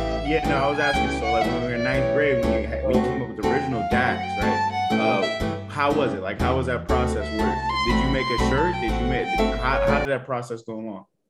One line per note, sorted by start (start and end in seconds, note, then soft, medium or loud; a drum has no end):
0.00 0.43 A1 medium
0.00 0.16 C#3 medium
0.00 0.16 E3 medium
0.00 0.17 A3 medium
0.00 0.17 C#4 medium
0.00 0.17 G4 medium
0.00 0.27 E5 medium
0.25 0.44 F#5 medium
0.43 0.92 B1 medium
0.43 0.56 C#3 medium
0.43 0.56 E3 medium
0.43 0.56 A3 medium
0.43 0.56 C#4 medium
0.43 0.56 G4 medium
0.43 0.74 G5 medium
0.75 0.95 G#5 loud
0.93 1.42 C#2 medium
0.93 1.16 C#3 medium
0.93 1.16 E3 medium
0.93 1.17 A3 medium
0.93 1.16 C#4 medium
0.93 1.17 G4 medium
0.93 1.23 G5 medium
1.24 1.43 F#5 medium
1.42 1.91 A1 medium
1.42 1.55 C#3 medium
1.42 1.55 E3 medium
1.42 1.56 A3 medium
1.42 1.55 C#4 medium
1.42 1.56 G4 medium
1.42 1.74 E5 medium
1.75 1.93 D5 medium
1.92 2.41 B1 medium
1.92 2.15 C#3 medium
1.92 2.16 E3 medium
1.92 2.16 A3 medium
1.92 2.16 C#4 medium
1.92 2.16 G4 medium
1.92 2.83 C#5 medium
2.43 2.91 C#2 medium
2.43 2.54 C#3 medium
2.43 2.54 E3 medium
2.43 2.55 A3 medium
2.43 2.55 C#4 medium
2.43 2.55 G4 medium
2.93 3.41 D2 medium
2.93 3.15 D3 medium
2.93 3.15 A3 medium
2.93 3.15 C4 medium
2.93 3.15 F#4 medium
2.93 3.15 A4 medium
3.42 3.91 E2 medium
3.42 3.54 D3 medium
3.42 3.54 A3 medium
3.42 3.54 C4 medium
3.42 3.54 F#4 medium
3.42 3.55 A4 medium
3.42 3.72 G5 medium
3.74 3.92 F5 medium
3.91 4.40 F#2 medium
3.91 4.13 D3 medium
3.91 4.13 A3 medium
3.91 4.14 C4 medium
3.91 4.13 F#4 medium
3.91 4.14 A4 medium
3.91 4.25 F#5 medium
4.23 4.43 G5 medium
4.40 4.89 G2 medium
4.40 4.53 D3 medium
4.40 4.53 A3 medium
4.40 4.53 C4 medium
4.40 4.53 F#4 medium
4.40 4.53 A4 medium
4.40 4.72 A5 medium
4.72 4.93 F#5 medium
4.90 5.39 A2 medium
4.90 5.12 C#3 medium
4.90 5.13 E3 medium
4.90 5.13 A3 medium
4.90 5.13 C#4 medium
4.90 5.13 G4 medium
4.90 5.21 G5 medium
5.22 5.33 E5 medium
5.40 5.89 G2 medium
5.40 5.52 C#3 medium
5.40 5.52 E3 medium
5.40 5.52 A3 medium
5.40 5.52 C#4 medium
5.40 5.53 G4 medium
5.90 6.38 F#2 medium
5.90 6.12 C#3 medium
5.90 6.12 E3 medium
5.90 6.12 A3 medium
5.90 6.13 C#4 medium
5.90 6.13 G4 medium
6.39 6.88 E2 medium
6.39 6.51 C#3 medium
6.39 6.52 E3 medium
6.39 6.52 A3 medium
6.39 6.52 C#4 medium
6.39 6.52 G4 medium
6.89 7.37 D2 medium
6.89 7.11 D3 medium
6.89 7.11 A3 medium
6.89 7.11 C4 medium
6.89 7.11 F#4 medium
6.89 7.12 A4 medium
7.21 7.41 E5 medium
7.39 7.87 C2 medium
7.39 7.51 D3 medium
7.39 7.51 A3 medium
7.39 7.51 C4 medium
7.39 7.51 F#4 medium
7.39 7.51 A4 medium
7.39 7.71 A5 medium
7.69 7.91 C6 loud
7.87 8.18 A1 medium
7.87 8.11 D3 medium
7.87 8.11 A3 medium
7.87 8.11 C4 medium
7.87 8.11 F#4 medium
7.87 8.12 A4 medium
7.87 8.20 B5 medium
8.20 8.40 C6 medium
8.20 muted upright bass stroke soft
8.38 8.86 B1 medium
8.38 8.50 D3 medium
8.38 8.50 A3 medium
8.38 8.51 C4 medium
8.38 8.51 F#4 medium
8.38 8.51 A4 medium
8.38 8.59 B5 medium
8.57 8.74 A5 medium
8.73 8.92 G5 medium
8.87 9.17 A1 medium
8.87 9.10 D3 medium
8.87 9.10 A3 medium
8.87 9.10 C4 medium
8.87 9.11 F#4 medium
8.87 9.11 A4 medium
8.87 9.21 F#5 medium
9.19 9.41 G5 loud
9.19 muted upright bass stroke soft
9.35 9.85 G1 medium
9.35 9.49 D3 medium
9.35 9.49 A3 medium
9.35 9.50 C4 medium
9.35 9.50 F#4 medium
9.35 9.50 A4 medium
9.35 9.70 E5 medium
9.71 9.91 C#5 medium
9.85 10.05 A1 medium
9.85 10.05 D3 medium
9.85 10.05 A3 medium
9.85 10.05 C4 medium
9.85 10.05 F#4 medium
9.85 10.05 A4 medium
9.85 10.05 D5 medium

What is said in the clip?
yeah, no, I was asking. So, like when we were in ninth grade, when you when you uh, came up with the original Dax, right? Uh, how was it? Like, how was that process? Where did you make a shirt? Did you make how how did that process go along?